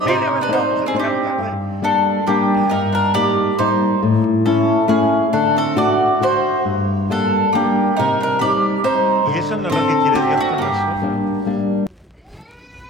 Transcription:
X:1
M:3/4
L:1/16
Q:"Swing" 1/4=137
K:Cm
V:1 name="Mandolin"
c3 =B c3 A G4 | [K:Gm] z4 A4 G4 | B2 B2 d4 c4 | z4 A4 _A4 |
A2 A2 d4 c4 | z4 A4 G4 | B2 B2 d4 c4 | z4 A4 G2 ^F2 |
G8 z4 |]
V:2 name="Mandolin"
E3 D E3 C C4 | [K:Gm] z4 D4 B,4 | E2 D2 G4 E4 | z4 ^C4 C4 |
D2 C2 ^F4 F4 | z4 D4 B,4 | E2 D2 G4 E4 | z4 C4 C2 A,2 |
B,8 z4 |]
V:3 name="Nylon-string guitar"
C,4 [CEd]4 [CDE]4 | [K:Gm] G,,4 [G,B,D]4 [G,B,D]4 | G,,4 [G,B,E]4 [G,B,E]4 | A,,4 [A,^C=E]4 [A,CE]4 |
D,4 [A,D^F]4 [A,DF]4 | G,,4 [G,B,D]4 [G,B,D]4 | C,4 [G,CE]4 [G,CE]4 | D,4 D,4 [CD^F]4 |
G,,4 [G,B,D]4 [G,B,D]4 |]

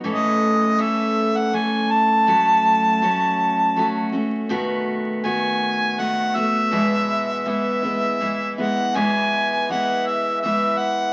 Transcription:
X:1
M:3/4
L:1/16
Q:1/4=81
K:E
V:1 name="Harmonica"
d4 e3 f g2 a2- | a8- a2 z2 | z4 g4 f2 e2- | e4 e6 f2 |
g4 f2 e2 e2 f2 |]
V:2 name="Steel-string acoustic guitar"
[A,,E,A,CA]4 [E,A,CA]4 [E,A,CA]4 | [A,,F,A,CF]4 [F,A,CF]4 [F,A,CF]2 [A,CF]2 | [B,,D,A,B,F]4 [D,A,B,F]4 [D,A,B,F]2 [A,B,F]2 | [E,,B,,E,G,B,E]4 [E,G,B,E]2 [E,G,B,E]2 [E,G,B,E]2 [E,G,B,E]2 |
[E,,B,,E,G,B,E]4 [E,G,B,E]4 [E,G,B,E]4 |]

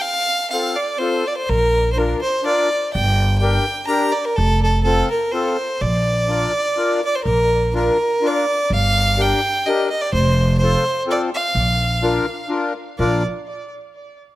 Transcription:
X:1
M:3/4
L:1/16
Q:"Swing" 1/4=125
K:Bb
V:1 name="Fiddle"
f4 f2 d2 c2 d c | B3- B/2 c/2 B2 c2 d4 | g4 g4 b2 d B | A2 A2 A2 B2 c4 |
d8- d2 d c | B4 B4 d4 | f4 g4 e2 e d | c4 c4 d2 f2- |
f8 z4 | d2 z8 z2 |]
V:2 name="Accordion"
z4 [CFA]2 z2 [CFA]2 z2 | z4 [DFB]2 z2 [DFB]2 z2 | z4 [DGB]2 z2 [DGB]2 z2 | z4 [CFA]2 z2 [CFA]2 z2 |
z4 [DFB]2 z2 [DFB]2 z2 | z4 [DFB]2 z2 [DFB]2 z2 | z4 [DGB]2 z2 [DGB]2 z2 | z4 [CFA]2 z2 [CFA]2 z2 |
z4 [DFB]2 z2 [DFB]2 z2 | [DFB]2 z8 z2 |]
V:3 name="Upright bass" clef=bass
z12 | B,,,8 z4 | G,,,8 z4 | F,,,8 z4 |
B,,,8 z4 | B,,,8 z4 | G,,,8 z4 | F,,,8 z4 |
B,,,8 z4 | B,,,2 z8 z2 |]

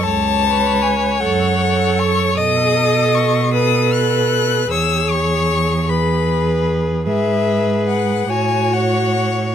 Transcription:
X:1
M:6/8
L:1/8
Q:3/8=51
K:E
V:1 name="Violin"
a2 g f2 c' | d'2 c' d' f'2 | e' c'2 b2 z | e2 f g f2 |]
V:2 name="Violin"
c6 | d3 B3 | c3 B3 | B3 c3 |]
V:3 name="Viola"
z B2 A A2 | A3 A3 | G3 G3 | G3 F3 |]
V:4 name="Cello" clef=bass
C,,3 F,,3 | B,,6 | E,,6 | G,,3 A,,3 |]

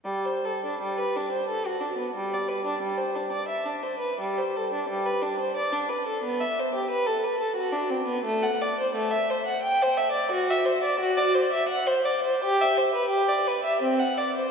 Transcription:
X:1
M:3/4
L:1/16
Q:1/4=88
K:G
V:1 name="Violin"
G, c A D G, B D c A F D B, | G, d B D G, c D d e D c B | G, c A D G, B D c d D B A | B, e c G B A B A F D C B, |
A, f d c A, e c f g c e d | F e c d F d c e f c d c | G e c B G d B e C f d c |]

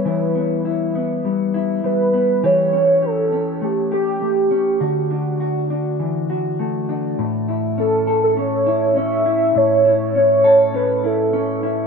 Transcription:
X:1
M:4/4
L:1/16
Q:1/4=101
K:Amix
V:1 name="Soft synth lead"
B4 z8 B4 | c4 A4 G2 G6 | F12 z4 | z4 A3 A c4 e4 |
c4 c4 B2 A4 z2 |]
V:2 name="Clean electric guitar"
[E,G,B,E]2 B,2 E2 B,2 G,2 E2 G,2 B,2 | [E,G]2 C2 G2 C2 A,2 G2 A,2 C2 | [D,F]2 D2 F2 D2 E,2 F2 A,2 D2 | A,,2 E2 C2 A2 C2 E2 C2 E2 |
A,,2 E2 C2 A2 C2 E2 C2 E2 |]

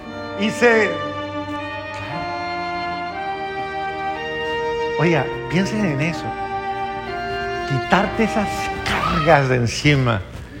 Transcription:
X:1
M:3/4
L:1/8
Q:1/4=61
K:Gm
V:1 name="Violin"
d3 e f2 | g2 b3 z | g2 f2 g2 |]
V:2 name="Violin"
D3 E F2 | G2 B3 z | G2 F2 G2 |]
V:3 name="Viola"
B, C D4 | E4 F E | D2 G F E D |]
V:4 name="Cello" clef=bass
G,,4 F,,2 | E,,4 C,2 | B,,4 A,,2 |]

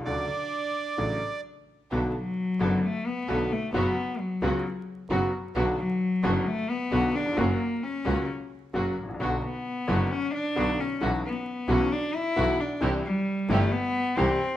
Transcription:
X:1
M:4/4
L:1/16
Q:1/4=132
K:D
V:1 name="Bandoneon"
d12 z4 | [K:Bm] z16 | z16 | z16 |
z16 | z16 | z16 | z16 |]
V:2 name="String section"
z16 | [K:Bm] [B,DA]2 z4 [B,DA]2 z4 [B,DA]2 z2 | [B,CF]2 z4 [B,CF]2 z4 [B,CF]2 z2 | [B,DF]2 z4 [B,DF]2 z4 [B,DF]2 z2 |
[^A,CF]2 z4 [A,CF]2 z4 [A,CF]2 z2 | [B,DF]2 z4 [B,DF]2 z4 [B,DF]2 z2 | [B,EF]2 z4 [B,EF]2 z4 [B,EF]2 z2 | [=CEG]2 z4 [CEG]2 z4 [CEG]2 z2 |]
V:3 name="Cello"
D12 z4 | [K:Bm] z2 F,6 A,2 B,4 A,2 | B,4 F,4 z8 | z2 F,6 A,2 B,4 D2 |
^A,4 C4 z8 | z2 B,6 C2 D4 C2 | z2 B,4 C2 D2 E4 D2 | z2 G,4 A,2 B,4 =C4 |]
V:4 name="Upright piano" clef=bass
[D,,C,D,F,A,D]2 z6 [A,,,A,,C,F,A,D]2 z6 | [K:Bm] [B,,,B,,D,A,B,F]2 z4 [F,,,F,,D,A,B,F]2 z4 [B,,,B,,D,A,B,F]2 z2 | [F,,C,F,B,F]2 z4 [C,,C,F,B,F]2 z4 [F,,C,F,B,F]2 z2 | [B,,,B,,D,F,B,F]2 z4 [F,,,F,,D,F,B,F]2 z4 [B,,,B,,D,F,B,F]2 z/2 ^D,,/2 E,,/2 ^E,,/2 |
[F,,C,F,^A,F]2 z4 [C,,C,F,A,F]2 z4 [F,,C,F,A,F]2 z/2 ^G,,,/2 =A,,,/2 ^A,,,/2 | [B,,,B,,D,F,B,F]2 z4 [F,,,F,,D,F,B,F]2 z4 [B,,,B,,D,F,B,F]2 z2 | [B,,,B,,E,F,B,F]2 z4 [B,,,B,,E,F,B,F]2 z4 [B,,,B,,E,F,B,F]2 z2 | [=C,,=C,E,G,=CG]2 z4 [G,,,G,,E,G,CG]2 z4 [C,,C,E,G,CG]2 z2 |]
V:5 name="Double bass" clef=bass
D,,2 z6 A,,,2 z6 | [K:Bm] B,,,2 z4 F,,,2 z4 B,,,2 z2 | F,,,2 z4 C,,2 z4 F,,,2 z2 | B,,,2 z4 F,,,2 z4 B,,,2 z2 |
F,,,2 z4 C,,2 z4 F,,,2 A,,,2 | B,,,2 z4 F,,,2 z4 B,,,2 z2 | B,,,2 z4 B,,,2 z4 B,,,2 z2 | =C,,2 z4 G,,,2 z4 C,,2 z2 |]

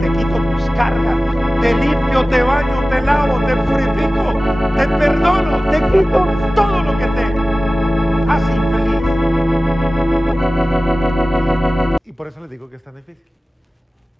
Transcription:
X:1
M:4/4
L:1/16
Q:"Swing 16ths" 1/4=80
K:F#m
V:1 name="Tonewheel organ"
[B,CEG]6- [B,CEG] [B,CEG]4- [B,CEG] [B,CEG]4 | [A,CEG]6- [A,CEG] [A,CEF]8- [A,CEF] | [A,CEG]6- [A,CEG] [A,CEG]4- [A,CEG] [A,CEG]4 | [B,CEG]6- [B,CEG] [B,CEF]8- [B,CEF] |]
V:2 name="Ambient pad"
[E,E]16 | [E,E]16- | [E,E]16- | [E,E]16 |]
V:3 name="Sub bass" clef=bass
F,,,16 | F,,,16- | F,,,16 | F,,,16 |]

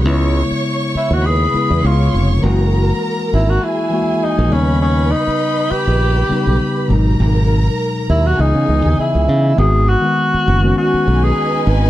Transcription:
X:1
M:4/4
L:1/16
Q:"Swing 16ths" 1/4=101
K:C#dor
V:1 name="Violin section"
[cc']8 [Bb]4 [cc']4 | [Aa]8 [Gg]6 [Bb]2- | [Bb]12- [Bb]2 [Aa]2- | [Aa]8 [Gg]8 |
[K:G#phr] z8 [DBg]8 |]
V:2 name="Tenor saxophone"
z6 E F G4 ^E3 z | z6 E F E4 D2 C2 | C2 D4 =G8 z2 | z6 E F D4 E4 |
[K:G#phr] G2 F6 F3 G3 z2 |]
V:3 name="Tine electric piano" clef=bass
[C,G,B,E]6- [C,G,B,E] z3 [C,G,B,E]2 [C,G,B,E^E]3 z | [E,G,A,F]6- [E,G,A,F] z3 [E,G,A,F]4 [C,=G,B,D]2- | [C,=G,B,D]4- [C,G,B,D] z4 z [C,G,B,D]4 [B,,F,^G,D]2- | [B,,F,G,D]4- [B,,F,G,D] z3 [C,E,B,D]2 [C,E,B,d]4- [C,E,B,d] z |
[K:G#phr] [D,G,B,F]3 [D,G,B,F]3 z [D,G,B,C]6- [D,G,B,C] z2 |]
V:4 name="Fingered electric bass" clef=bass
C,,3 z4 D,,3 z E,, C,,2 ^E,,,2 | F,,,4 z2 G,,,2 z4 z A,,, D,,2- | D,,3 z4 A,,,3 z B,,, z2 G,,,2 | G,,,4 z2 D,,2 C,, C, C,, D,, z C,, C,2 |
[K:G#phr] G,,,3 z3 F,,,2 z2 B,,,2 z2 G,,,2 |]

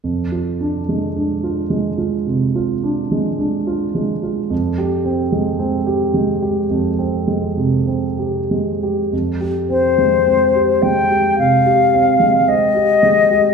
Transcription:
X:1
M:4/4
L:1/16
Q:1/4=54
K:Fdor
V:1 name="Flute"
z16 | z16 | z2 c4 g2 f4 e4 |]
V:2 name="Grand piano"
F,, F D A, D F A, F C, F D A, D F A, F | F,, G C A, C G A, G F,, C A, C, C G A, G | F,, G C A, C G A, G C, G C A, C G A, G |]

